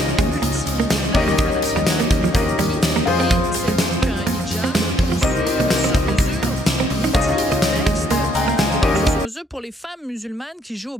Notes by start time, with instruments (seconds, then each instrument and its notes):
Already playing: picked electric bass C#2, grand piano C#4 D#4 F4 G#4 D#5 G5
0.08 shaker
0.18 picked electric bass D#2, clean electric guitar G#3, kick, closed hi-hat, shaker
0.32 shaker
0.42 picked electric bass C#2, clean electric guitar A#3, closed hi-hat, shaker
0.55 muted clean electric guitar stroke, shaker
0.66 picked electric bass C#2, closed hi-hat, shaker
0.80 clean electric guitar A#3, shaker
0.90 picked electric bass C#2, clean electric guitar G#3, snare, closed hi-hat, tambourine, shaker
1.04 shaker
1.14 picked electric bass D#2, grand piano C#4 D#4 G4 A#4 D#5, muted clean electric guitar stroke, kick, open hi-hat
1.28 clean electric guitar G3, shaker
1.38 clean electric guitar D#4, kick, closed hi-hat, shaker
1.51 shaker
1.62 muted clean electric guitar stroke, closed hi-hat, shaker
1.76 picked electric bass D#2, clean electric guitar G3, shaker
1.87 picked electric bass D#2, snare, closed hi-hat, tambourine, shaker
2.00 clean electric guitar A#3, closed hi-hat, shaker
2.11 picked electric bass D#2, muted clean electric guitar stroke, kick, closed hi-hat, shaker
2.24 clean electric guitar F3, shaker
2.34 picked electric bass D#2, grand piano C#4 D#4 G4 A#4 D#5, kick, closed hi-hat, shaker
2.49 shaker
2.58 picked electric bass D#2, clean electric guitar G3, closed hi-hat, shaker
2.72 shaker
2.82 picked electric bass D#2, snare, closed hi-hat, tambourine, shaker
2.96 clean electric guitar A#3, shaker
3.06 picked electric bass F2, grand piano F4 G#4 C5, muted clean electric guitar stroke, open hi-hat
3.20 clean electric guitar C4, shaker
3.30 clean electric guitar F3, kick, closed hi-hat, shaker
3.44 shaker
3.54 muted clean electric guitar stroke, closed hi-hat, shaker
3.68 picked electric bass F2, clean electric guitar G#3, closed hi-hat, shaker
3.78 picked electric bass F2, snare, closed hi-hat, tambourine, shaker
3.92 shaker
4.02 picked electric bass F2, clean electric guitar C4, kick, closed hi-hat, shaker
4.16 shaker
4.27 picked electric bass F2, clean electric guitar A#3, closed hi-hat, shaker
4.40 muted clean electric guitar stroke, shaker
4.51 picked electric bass F2, closed hi-hat, shaker
4.64 clean electric guitar C4, shaker
4.74 picked electric bass F2, clean electric guitar G#3, snare, closed hi-hat, tambourine, shaker
4.88 shaker
4.99 picked electric bass F2, muted clean electric guitar stroke, kick, open hi-hat
5.12 clean electric guitar F3, shaker
5.21 picked electric bass C2, grand piano C4 D#4 G4 A#4 D#5, clean electric guitar C4, kick, closed hi-hat, shaker
5.36 shaker
5.46 muted clean electric guitar stroke, closed hi-hat, shaker
5.60 picked electric bass C2, clean electric guitar A#3, closed hi-hat, shaker
5.70 picked electric bass C2, snare, closed hi-hat, tambourine, shaker
5.84 clean electric guitar C4, closed hi-hat, shaker
5.94 picked electric bass C#2, muted clean electric guitar stroke, kick, closed hi-hat, shaker
6.08 clean electric guitar G3, shaker
6.18 picked electric bass C2, kick, closed hi-hat, shaker
6.33 shaker
6.42 picked electric bass C2, clean electric guitar A#3, closed hi-hat, shaker
6.57 shaker
6.66 picked electric bass C2, snare, closed hi-hat, tambourine, shaker
6.80 clean electric guitar C4, shaker
6.90 picked electric bass C2, muted clean electric guitar stroke, open hi-hat
7.04 clean electric guitar D#4, shaker
7.13 picked electric bass C#2, grand piano C#4 D#4 F4 G#4 D#5, clean electric guitar C#4, kick, closed hi-hat, shaker
7.27 shaker
7.38 muted clean electric guitar stroke, closed hi-hat, shaker
7.51 picked electric bass C#2, clean electric guitar D#4, closed hi-hat, shaker
7.62 picked electric bass C#2, snare, closed hi-hat, tambourine, shaker
7.76 closed hi-hat, shaker
7.86 picked electric bass D#2, clean electric guitar G#3, kick, closed hi-hat, shaker
8.00 shaker
8.10 picked electric bass C#2, clean electric guitar A#3, grand piano G#5 C6, closed hi-hat, shaker
8.24 muted clean electric guitar stroke, shaker
8.34 picked electric bass C#2, grand piano G5 A#5, closed hi-hat, shaker
8.48 clean electric guitar A#3, shaker
8.58 picked electric bass C#2, clean electric guitar G#3, grand piano F5 G#5, snare, closed hi-hat, tambourine, shaker
8.72 shaker
8.81 picked electric bass D#2, grand piano C#4 D#4 G4 A#4 D#5, muted clean electric guitar stroke, kick, open hi-hat
8.96 clean electric guitar G3, shaker
9.06 clean electric guitar D#4, kick, closed hi-hat, shaker
9.20 shaker